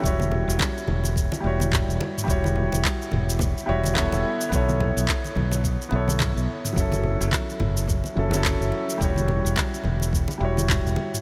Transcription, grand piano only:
X:1
M:4/4
L:1/16
Q:"Swing 16ths" 1/4=107
K:Edor
V:1 name="Grand piano"
[G,EFc]8- [G,EFc]2 [G,EFc]6 | [G,EFc]8- [G,EFc]2 [G,EFc]2 [B,EAc]4 | [B,EAc]8- [B,EAc]2 [B,EAc]6 | [F,CEA]8- [F,CEA]2 [F,CEA] [F,CEA]4- [F,CEA] |
[G,EFc]8- [G,EFc]2 [G,EFc]6 |]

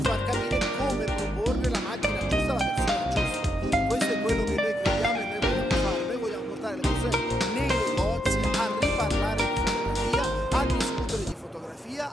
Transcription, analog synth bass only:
X:1
M:4/4
L:1/16
Q:"Swing 16ths" 1/4=106
K:Cm
V:1 name="Analog synth bass" clef=bass
G,,,3 F,,, z G,,,2 z A,,,2 C,,2 z2 A,,, G,,, | C,,3 B,,, z C,,2 z F,,,2 A,,,2 z2 F,,, D,, | z2 G,,,2 z2 G,,,2 A,,,2 z6 | C,,3 B,,, z C,,2 z F,,,2 A,,,2 z2 F,,, D,, |
G,,,3 F,,, G,,, G,,,2 z A,,,2 C,,2 z2 A,,, G,,, |]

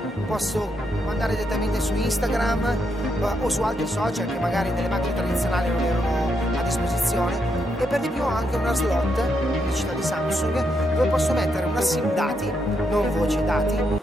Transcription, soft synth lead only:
X:1
M:4/4
L:1/8
Q:1/4=120
K:Bbdor
V:1 name="Soft synth lead"
z8 | z8 | z f d2 e2 f2 | g f6 z |
z2 e2 d3 z | e6- e _c | [K:G#dor] c2 z d4 G |]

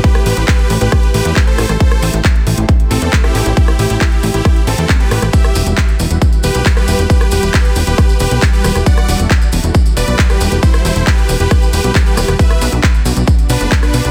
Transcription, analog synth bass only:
X:1
M:4/4
L:1/16
Q:1/4=136
K:Em
V:1 name="Analog synth bass" clef=bass
z2 A,,, A,,, z2 A,,, A,,, z2 A,,, E,, z2 A,,, A,,, | z2 A,,, A,,, z2 A,,, A,,, z2 A,,, E,, z2 A,,, A,,, | z2 A,,, A,,, z2 A,,, A,,, z2 A,,, E,, z2 A,,, A,,, | z2 E,,, E,,, z2 E,,, E,,, z2 E,,, B,,, z2 E,,, E,,, |
z2 E,,, E,,, z2 E,,, E,,, z2 E,,, B,,, z2 E,,, E,,, | z2 E,,, E,,, z2 E,,, E,,, z2 E,,, B,,, z2 E,,, E,,, | z2 E,,, E,,, z2 E,,, E,,, z2 E,,, B,,, z2 E,,, E,,, | z2 B,,, B,,, z2 B,,, B,,, z2 B,,, F,,, z2 B,,, B,,, |]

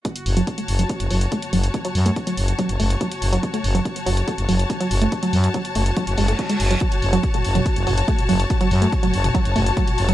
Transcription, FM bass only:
X:1
M:4/4
L:1/16
Q:1/4=142
K:F#m
V:1 name="FM bass" clef=bass
z2 F,,, z3 F,,, z2 F,,, F,,, z3 F,,, z | z2 F,, z3 F,,, z2 F,,, F,,, z3 F,,, z | z2 F,,, z3 F,,, z2 F,,, F,,, z3 F,,, z | z2 F,, z3 F,,, z2 F,,, F,,, z3 F,,, z |
z2 F,,, z3 F,,, z2 F,,, F,,, z3 F,,, z | z2 F,, z3 F,,, z2 F,,, F,,, z3 F,,, z |]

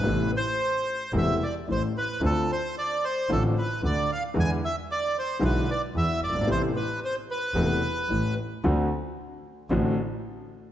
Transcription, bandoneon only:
X:1
M:4/4
L:1/8
Q:1/4=112
K:Am
V:1 name="Bandoneon"
B c3 e d c B | A c d c A B d f | ^g e d c B d e d | c B c B4 z |
z8 |]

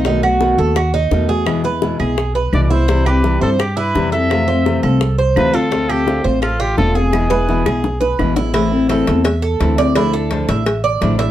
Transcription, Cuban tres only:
X:1
M:4/4
L:1/8
Q:1/4=170
K:Am
V:1 name="Cuban tres"
^D ^F2 A F D2 ^G- | ^G B2 G2 B2 E | E G2 c G E2 A- | A c2 A2 c2 F |
F A2 c A F2 ^G- | ^G B2 G2 B2 E | E2 A2 e A2 d | E A2 e2 d2 e |]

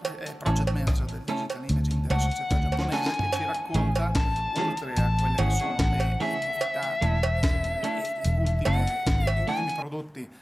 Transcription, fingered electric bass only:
X:1
M:4/4
L:1/16
Q:1/4=73
K:A
V:1 name="Fingered electric bass" clef=bass
z2 A,,,4 z2 D,,2 C,, z D,,2 z2 | z2 A,,,4 z2 A,,,2 G,,, z A,,,2 z2 | z2 E,,,4 z2 E,,,2 F,,, z G,,,2 z2 |]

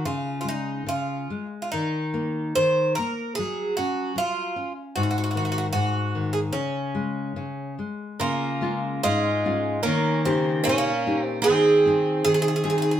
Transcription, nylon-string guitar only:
X:1
M:2/4
L:1/8
Q:1/4=74
K:Db
V:1 name="Nylon-string guitar" clef=bass
D, A, D, A, | E, B, E, B, | G, D G, D | A,, E, A,, E, |
D, A, D, A, | D, [A,DF] A,, [A,DF] | E, [D,E=G] B,, [DEG] | E, [CEA] E, [CEA] |]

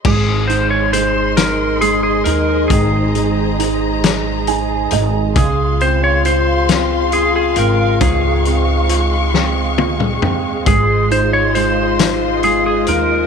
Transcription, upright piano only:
X:1
M:6/8
L:1/8
Q:3/8=45
K:Ab
V:1 name="Upright piano"
A, E A, E A, E | E, A, E A, [Ea] [A,e] | D, C F C F C | A,, C F C F C |
A, E A, E A, E |]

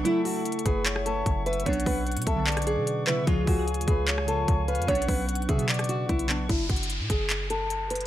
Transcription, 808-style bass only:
X:1
M:4/4
L:1/16
Q:1/4=149
K:F#m
V:1 name="808-style bass" clef=bass
z6 F,,,6 F,,,4 | B,,,2 B,,,3 B,, B,,,4- B,,, B,,4- B,, | C,,2 C,,3 D,, C,,6 C,,3 ^E,, | B,,,2 B,,,4 B,,6 B,,,4 |
F,,,2 F,,,3 A,, F,,,8- F,,,2 |]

